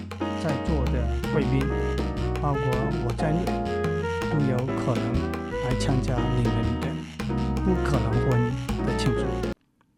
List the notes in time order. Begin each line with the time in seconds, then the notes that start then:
Already playing: F#2
0.11 high bongo, high conga, long guiro
0.20 G#3 A#3 C#4 D#4
0.30 high conga
0.48 G#3 A#3 C#4 D#4, high bongo, high conga, short guiro
0.66 C#2, short guiro
0.85 high bongo, high conga, low conga, long guiro
1.05 F4, high conga
1.23 C2 A#4, high bongo, low bongo, high conga, short guiro
1.32 G#3 A#3 C#4 D#4
1.41 F#4, high conga, short guiro
1.60 G#4, high bongo, high conga, long guiro
1.70 F#3 A#3 D4 D#4
1.80 high bongo, high conga
1.98 F#3 A#3 D4 D#4, high bongo, high conga, short guiro
2.17 B1 F#4, high bongo, short guiro
2.35 high bongo, high conga, long guiro
2.54 B1 A4, high bongo, high conga
2.72 A#1, high bongo, low bongo, high conga, short guiro
2.81 F#3 A3 D#4 F4
2.91 F4, short guiro
3.09 high bongo, high conga, long guiro
3.18 G#3 A#3 C#4 F4
3.29 high conga
3.46 G#3 A#3 C#4 F4, high bongo, high conga, short guiro
3.65 F2 G#4, high conga, short guiro
3.84 high bongo, high conga, low conga, long guiro
4.03 A#4, high conga
4.21 A1, high bongo, low bongo, high conga, short guiro
4.30 G#3 A#3 C#4 F4
4.40 F4, high conga, short guiro
4.58 high bongo, long guiro
4.68 G3 B3 C#4 E4
4.77 high bongo, high conga
4.95 G3 B3 C#4 E4, high bongo, high conga, short guiro
5.14 E2 G4, high bongo, short guiro
5.33 high bongo, high conga, long guiro
5.51 A1 B4, high bongo, high conga
5.70 G#1, high bongo, low bongo, high conga, short guiro
5.80 G3 B3 C#4 E4
5.89 F#4, high conga, short guiro
6.07 high bongo, high conga, long guiro
6.17 F#3 A#3 B3 D#4
6.27 high conga
6.45 F#3 A#3 B3 D#4, high bongo, high conga, short guiro
6.63 D#2, high conga, short guiro
6.82 high bongo, high conga, low conga, long guiro
7.01 high conga
7.19 C2, high bongo, low bongo, high conga, short guiro
7.29 F#3 A#3 B3 D#4
7.38 high conga, short guiro
7.56 D#4, high bongo, high conga, long guiro
7.67 F#3 A#3 C4 D#4
7.75 F4, high bongo, high conga
7.94 F#3 A#3 C4 D#4 F#4, high bongo, high conga, short guiro
8.13 B1 G#4, high bongo, short guiro
8.31 A4, high bongo, high conga, long guiro
8.50 B1 C#4, high bongo, high conga
8.68 A#1 F#4, high bongo, low bongo, high conga, short guiro
8.78 F#3 A3 C#4 D#4
8.87 A4, high conga, short guiro
9.06 G#4, high bongo, long guiro
9.16 F3 G#3 A#3 C#4
9.25 F#4, high conga
9.43 F3 G#3 A#3 C#4 F4, high bongo, high conga, short guiro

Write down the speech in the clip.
在座的贵宾，包括我在内，都有可能来参加你们的不可能婚的庆祝。